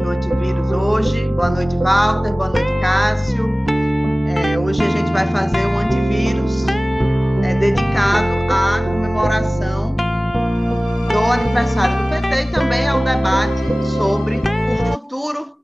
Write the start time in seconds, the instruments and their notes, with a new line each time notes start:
Already playing: fretless electric bass C2, upright piano C4, clean electric guitar A4
0.31 fretless electric bass C2, upright piano C4
0.69 upright piano G4
1.05 fretless electric bass G1, upright piano C4
1.42 fretless electric bass F1, upright piano F3
1.80 upright piano C4
2.16 upright piano A4
2.54 fretless electric bass G1, upright piano C4, clean electric guitar C5
3.28 fretless electric bass C2
3.35 clean electric guitar A#4
3.66 fretless electric bass D2, upright piano D3, clean electric guitar A4
4.04 upright piano A3
4.36 clean electric guitar A4
4.42 upright piano D3, clean electric guitar G4
4.78 fretless electric bass E2, upright piano A3, clean electric guitar F4
5.52 fretless electric bass A#1, clean electric guitar F4
5.89 fretless electric bass C2, upright piano C3
6.26 upright piano A3
6.63 upright piano C3
6.68 clean electric guitar A4
7.00 fretless electric bass C2, upright piano C3
7.37 upright piano G3
7.74 fretless electric bass G1, upright piano A#3, clean electric guitar G4
8.12 fretless electric bass F1, upright piano F3, clean electric guitar A4
8.49 upright piano C4
8.86 upright piano F3
9.23 fretless electric bass G1, upright piano C4
9.97 fretless electric bass A1, clean electric guitar F4
10.34 fretless electric bass A#1, upright piano A#3, string section A#3 D5 F5 D6
10.71 upright piano A#3
11.08 upright piano A#3, clean electric guitar A4
11.45 fretless electric bass C2, upright piano A#3
11.84 clean electric guitar G4
12.19 fretless electric bass A#1
12.24 clean electric guitar G4
12.56 fretless electric bass C2, upright piano C4, string section G4 C5 E5 C6
12.61 clean electric guitar E4
12.94 upright piano C4
13.32 upright piano C4
13.68 fretless electric bass D2, upright piano C4
14.43 fretless electric bass A1, clean electric guitar A4
14.79 fretless electric bass A#1, string section A#3 C#5 F5 C#6, upright piano A#3